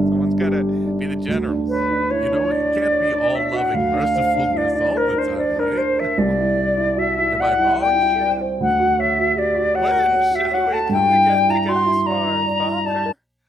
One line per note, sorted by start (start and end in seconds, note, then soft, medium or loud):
0.00 1.23 G1 medium
0.00 1.24 G2 medium
0.00 1.29 D3 soft
0.00 0.24 G3 soft
0.00 0.67 D4 soft
0.00 0.80 A#4 medium
0.00 0.84 E5 medium
0.41 1.10 G4 medium
0.86 1.28 D4 soft
1.28 3.70 D2 medium
1.48 1.81 D4 soft
1.68 2.12 B4 medium
1.68 2.03 C#5 soft
1.91 2.23 D4 soft
2.10 2.31 E4 soft
2.10 2.52 C#5 medium
2.32 2.64 D4 soft
2.51 2.84 C#5 soft
2.51 3.36 D5 medium
2.73 3.05 D4 soft
2.92 3.25 C#5 soft
3.13 3.45 D4 soft
3.33 3.66 C#5 soft
3.33 3.57 E5 medium
3.52 3.73 F#4 soft
3.52 3.76 F#5 medium
3.74 6.13 D2 medium
3.74 4.58 F5 medium
3.94 4.26 D4 soft
4.15 4.47 C5 soft
4.34 4.67 D4 soft
4.54 4.75 E4 soft
4.54 4.98 D5 medium
4.75 5.07 D4 soft
4.96 5.19 A#4 medium
4.96 5.28 C5 soft
5.15 5.48 D4 soft
5.15 5.37 C5 medium
5.36 5.69 C5 soft
5.36 5.60 D5 medium
5.56 5.89 D4 soft
5.56 5.79 A#4 medium
5.77 6.09 C5 soft
5.77 6.01 C5 medium
5.97 6.17 A#4 soft
5.97 6.20 E5 medium
6.18 8.56 C2 medium
6.18 7.00 D5 medium
6.37 6.69 E4 soft
6.58 6.90 D5 soft
6.77 7.09 E4 soft
6.97 7.17 F#4 soft
6.97 7.41 E5 medium
7.18 7.50 E4 soft
7.39 7.71 D5 soft
7.39 7.80 F#5 medium
7.59 7.91 E4 soft
7.80 8.12 D5 soft
7.80 8.32 G5 medium
8.00 8.32 E4 soft
8.20 8.52 D5 soft
8.41 8.60 C5 soft
8.60 10.87 D2 medium
8.60 9.01 F#5 medium
8.80 9.10 F#4 soft
8.99 9.29 C#5 soft
8.99 9.39 E5 medium
9.18 9.48 F#4 soft
9.36 9.55 G4 soft
9.36 9.76 D5 medium
9.55 9.86 F#4 soft
9.74 10.05 C#5 soft
9.74 10.36 F#5 medium
9.94 10.25 F#4 soft
10.13 10.44 C#5 soft
10.32 10.63 F#4 soft
10.32 10.55 E5 medium
10.51 10.83 C#5 soft
10.51 10.74 F#5 medium
10.71 10.91 A4 soft
10.71 10.91 A5 medium
10.89 13.13 G2 medium
10.89 11.51 G5 medium
11.09 11.40 E4 soft
11.29 11.60 D5 soft
11.48 11.79 E4 soft
11.48 11.70 A#5 medium
11.68 11.87 F#4 soft
11.68 12.07 C6 medium
11.86 12.17 E4 soft
12.06 12.37 D5 soft
12.06 12.87 A#5 medium
12.26 12.57 E4 soft
12.46 12.77 D5 soft
12.65 12.97 E4 soft
12.85 13.13 D5 soft
12.85 13.13 A5 medium
13.05 13.13 A#4 soft